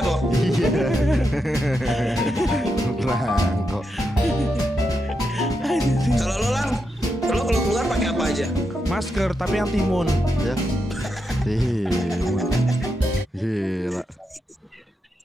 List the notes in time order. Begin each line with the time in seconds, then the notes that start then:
0.01 C2 A#4 C5 G5, brush sweep, kick, snare
0.21 G3 A#3 C4 F4
0.32 A#1, kick, snare, hi-hat pedal
0.52 snare
0.62 A1 G3 A3 C4 D#4 G4 C5 D#5, brush sweep, kick, snare
0.81 G4 D5
0.93 C2, kick, snare, hi-hat pedal
1.12 snare
1.24 D2, brush sweep, kick, snare
1.54 C2, kick, snare, hi-hat pedal
1.73 snare
1.85 A#1 A#4 D5 F5, brush sweep, kick, snare
2.15 D2 A#5, kick, snare, hi-hat pedal
2.35 G#5, snare
2.46 G2 F5 A#5, brush sweep, kick, snare
2.50 D5
2.64 G3 A#3 D4 F4, muted upright bass stroke, snare
2.76 D#2, kick, snare, hi-hat pedal
3.07 D2 F5 G#5 C6, brush sweep, kick, snare
3.28 F5 G#5 D6
3.36 F2 G#3 C4 D4 F4, kick, snare, hi-hat pedal
3.67 G2, brush sweep, kick, snare
3.98 G#2 G5, kick, snare, hi-hat pedal
4.16 A#4 D5 F5, kick, crash
4.29 C2 A#3 D4 D#4 G4, brush sweep
4.47 D5
4.58 D2 D5, kick, snare, hi-hat pedal
4.77 G4 C#5 E5, kick, snare
4.89 C#2, brush sweep, kick, snare
5.09 G5
5.19 A#1 B5, kick, snare, hi-hat pedal
5.38 C4 D4 F4 G#4 F5 A#5, snare
5.50 D2, brush sweep, kick, snare
5.68 C5 F5 G#5
5.80 C2 C4 D4 F4 G#4, kick, snare, hi-hat pedal
5.96 G5, snare
6.10 G1 B4 D5 F5, brush sweep, kick, snare
6.41 G#1, kick, snare, hi-hat pedal
6.60 snare
6.71 A#1, brush sweep, kick, snare
7.02 D2 A#3 C4 F4 A4, kick, snare, hi-hat pedal
7.22 A3 A#3 F4, muted upright bass stroke, snare
7.33 F2, brush sweep, kick, snare
7.52 A#3 C4 G4, kick, ride
7.64 D#2, hi-hat pedal
7.74 D2
7.82 A#1 F4, snare
7.94 D2 G#3 A3 B3 D#4 E4, brush sweep, kick, snare
7.98 C4
8.13 A3 C4 D4 E4 F4
8.17 F3 A3
8.25 F2, kick, snare, hi-hat pedal
8.43 B3, snare
8.55 G2 F3 A#3 C#4, brush sweep, kick, snare
8.75 A#3 B3 D#4
8.85 D#2, kick, snare, hi-hat pedal
9.04 snare
9.15 C2, brush sweep, kick, snare
9.46 A1 A#3 D4 D#4 F4 G4, kick, snare, hi-hat pedal
9.65 snare
9.77 G1 A#3 D#4 G4, brush sweep, kick, snare
10.07 F1 F4, kick, snare, hi-hat pedal
10.24 D#4, snare
10.36 A1 G3 D4, brush sweep, kick, snare
10.56 D#3 G3 C4, snare, ride
10.67 G1 A3 C4 D#4 G4, hi-hat pedal
10.99 G#1, brush sweep, kick, snare
11.29 C2, kick, snare, hi-hat pedal
11.39 G#1
11.50 F#1
11.60 G2, brush sweep, kick, snare
11.90 D#2 A3 A#3 F4, kick, snare, hi-hat pedal
12.09 snare
12.20 E2 B3 D4 F#4, brush sweep, kick, snare
12.39 B3 D4 F4 G#4
12.51 B2 G#3 B3 E4, kick, snare, hi-hat pedal
12.70 snare
12.81 A2 C4 D#4 G4, brush sweep, kick, snare
13.01 D#4 G4 C5, kick, ride
13.13 G2, hi-hat pedal